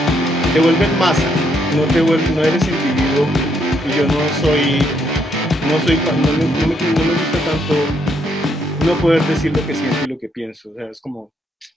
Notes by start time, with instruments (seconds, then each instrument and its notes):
0.07 distorted electric guitar F2 C3, kick, snare, ride
0.12 distorted electric guitar F3
0.25 distorted electric guitar F3, ride
0.31 distorted electric guitar C3
0.43 distorted electric guitar F2 C3, kick, snare, ride
0.49 distorted electric guitar F3
0.61 distorted electric guitar C3 F3, ride
0.81 kick, snare
1.15 distorted electric guitar F2 C3, kick, snare
1.20 distorted electric guitar F3
1.35 distorted electric guitar F3, snare
1.40 distorted electric guitar C3
1.53 distorted electric guitar G2 D3 G3, kick, ride
1.71 distorted electric guitar G2 D3, ride
1.81 distorted electric guitar G2 D3
1.88 distorted electric guitar F2 C3, kick, snare, ride
1.99 distorted electric guitar G2 D3
2.07 distorted electric guitar G2 D3, ride
2.17 distorted electric guitar F3 C4
2.26 muted distorted electric guitar stroke, kick, ride
2.43 distorted electric guitar C3 G3, ride
2.53 muted distorted electric guitar stroke
2.61 kick, snare, ride
2.71 distorted electric guitar G2 D3 G3
2.80 ride
2.89 distorted electric guitar G2 D3
2.97 distorted electric guitar G2 D3 G3, kick, ride
3.16 distorted electric guitar G2 D3, ride
3.27 distorted electric guitar G2 D3
3.35 distorted electric guitar F2, kick, snare, ride
3.39 distorted electric guitar C3
3.44 distorted electric guitar G2 D3
3.53 distorted electric guitar G2 D3, ride
3.61 distorted electric guitar F3 C4
3.72 muted distorted electric guitar stroke, kick, ride
3.89 distorted electric guitar C3 G3, ride
4.01 muted distorted electric guitar stroke
4.09 kick, snare, ride
4.19 distorted electric guitar G2 D3 G3
4.28 ride
4.37 distorted electric guitar G2 D3
4.44 distorted electric guitar F2 C3, kick, ride
4.49 distorted electric guitar F3
4.63 distorted electric guitar F2 C3, ride
4.72 distorted electric guitar F2 C3
4.80 distorted electric guitar D3 A3, kick, snare, ride
4.91 distorted electric guitar F2 C3
4.98 distorted electric guitar F2 C3, ride
5.07 distorted electric guitar D3 A3
5.15 muted distorted electric guitar stroke, kick, ride
5.32 distorted electric guitar A2 E3, ride
5.42 muted distorted electric guitar stroke
5.50 kick, snare, ride
5.61 distorted electric guitar F2 C3 F3
5.69 ride
5.82 distorted electric guitar F2 C3
5.87 distorted electric guitar F2 C3 F3, kick, ride
6.06 distorted electric guitar F2 C3, ride
6.17 distorted electric guitar F2 C3
6.24 distorted electric guitar D3 A3, kick, snare, ride
6.35 distorted electric guitar F2 C3
6.41 distorted electric guitar F2, ride
6.46 distorted electric guitar C3
6.54 distorted electric guitar D3 A3
6.60 kick, ride
6.65 muted distorted electric guitar stroke
6.79 distorted electric guitar A2 E3, ride
6.92 muted distorted electric guitar stroke
6.96 kick, snare, ride
7.00 distorted electric guitar D3 A3 D4
7.16 distorted electric guitar D3 A3 D4, snare
7.33 distorted electric guitar G2, kick, snare, crash
7.37 distorted electric guitar D3 G3
7.53 distorted electric guitar G2 D3, kick
7.70 distorted electric guitar G2 D3 G3, snare, open hi-hat
7.89 distorted electric guitar G2 D3, kick
8.07 distorted electric guitar G2 D3, kick, snare, open hi-hat
8.24 distorted electric guitar G2 D3 G3
8.44 distorted electric guitar G2 D3, snare, open hi-hat
8.62 distorted electric guitar G2 D3
8.81 distorted electric guitar G2 D3 G3, kick, snare, open hi-hat
8.99 distorted electric guitar G2 D3, kick
9.16 distorted electric guitar G2 D3 G3, open hi-hat
9.20 snare
9.36 distorted electric guitar G2 D3, kick
9.54 distorted electric guitar G2 D3, kick, snare, open hi-hat
9.73 distorted electric guitar G2 D3 G3
9.90 distorted electric guitar D3 A3 D4, snare, open hi-hat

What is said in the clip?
te vuelves masa, no, te no eres individuo y yo no soy, no soy, no me, no me, no me gusta tanto no poder decir lo que siento y lo que pienso, o sea, es como